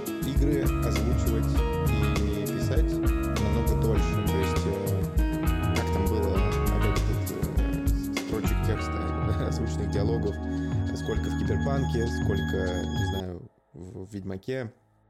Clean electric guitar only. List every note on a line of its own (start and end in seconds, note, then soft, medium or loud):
0.63 1.51 C#3 medium
0.63 1.52 A#3 medium
0.67 1.53 E4 medium
0.67 1.54 D#5 medium
1.54 1.97 C#3 medium
1.54 1.98 A#3 medium
1.54 1.98 E4 medium
1.54 1.99 D#5 medium
2.01 2.15 C#3 medium
2.01 2.16 A#3 medium
2.01 2.16 E4 medium
2.01 2.17 D#5 loud
3.03 3.91 C#3 medium
3.03 3.92 A#3 medium
3.03 3.93 E4 medium
3.09 3.94 D#5 medium
3.95 4.38 E3 medium
3.95 4.38 D#4 medium
3.95 4.39 F#4 medium
3.95 4.39 G#4 medium
4.41 4.55 E3 medium
4.41 4.56 D#4 medium
4.41 4.56 F#4 medium
4.41 4.57 G#4 loud
5.43 6.31 E3 medium
5.43 6.32 D#4 medium
5.43 6.33 F#4 medium
5.49 6.34 G#4 medium
6.35 6.78 G#3 medium
6.35 6.78 D#4 medium
6.35 6.79 F#4 medium
6.35 6.79 C#5 medium
6.81 6.95 G#3 medium
6.81 6.96 D#4 medium
6.81 6.96 F#4 medium
6.81 6.97 C#5 loud
8.44 8.72 F#3 medium
8.44 8.72 E4 medium
8.44 8.73 G#4 medium
8.44 8.73 A#4 loud
8.73 13.20 D#3 medium
8.73 13.20 D#4 medium
8.77 13.20 F#4 medium
8.77 13.20 C#5 medium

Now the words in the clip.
игры озвучивать и писать намного дольше. То есть, э, как там было, опять этот э, строчек текста, озвученных диалогов, сколько в Киберпанке, сколько, не знаю, в Ведьмаке.